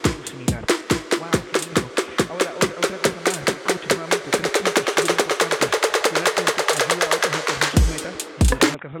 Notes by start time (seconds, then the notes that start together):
0.05 kick, snare, closed hi-hat
0.27 closed hi-hat
0.48 kick, closed hi-hat
0.70 snare, closed hi-hat
0.91 kick, snare, closed hi-hat
1.12 snare, closed hi-hat
1.34 kick, snare, closed hi-hat
1.55 snare, closed hi-hat
1.59 closed hi-hat
1.62 closed hi-hat
1.77 kick, snare, closed hi-hat
1.98 snare, closed hi-hat
2.19 kick, snare, closed hi-hat
2.41 snare, closed hi-hat
2.62 kick, snare, closed hi-hat
2.84 snare, closed hi-hat
3.05 kick, snare, closed hi-hat
3.27 snare, closed hi-hat
3.30 closed hi-hat
3.34 closed hi-hat
3.48 kick, snare, closed hi-hat
3.69 snare, closed hi-hat
3.91 kick, snare, closed hi-hat
4.12 snare, closed hi-hat
4.34 kick, snare, closed hi-hat
4.45 snare
4.55 snare, closed hi-hat
4.67 snare
4.77 kick, snare, closed hi-hat
4.88 snare
4.98 snare, closed hi-hat
5.02 closed hi-hat
5.05 snare, closed hi-hat
5.19 kick, snare, closed hi-hat
5.31 snare
5.41 snare, closed hi-hat
5.52 snare
5.62 kick, snare, closed hi-hat
5.74 snare
5.84 snare, closed hi-hat
5.95 snare
6.05 kick, snare, closed hi-hat
6.16 snare
6.27 snare, closed hi-hat
6.38 snare
6.48 kick, snare, closed hi-hat
6.59 snare
6.69 snare, closed hi-hat
6.73 closed hi-hat
6.77 closed hi-hat
6.81 snare
6.91 kick, snare, closed hi-hat
7.02 snare
7.12 snare, closed hi-hat
7.24 snare
7.34 snare
7.48 snare
7.62 snare
7.77 kick, closed hi-hat, crash
7.98 closed hi-hat
8.20 closed hi-hat
8.41 kick, closed hi-hat
8.45 closed hi-hat
8.48 closed hi-hat
8.52 cross-stick
8.62 snare, closed hi-hat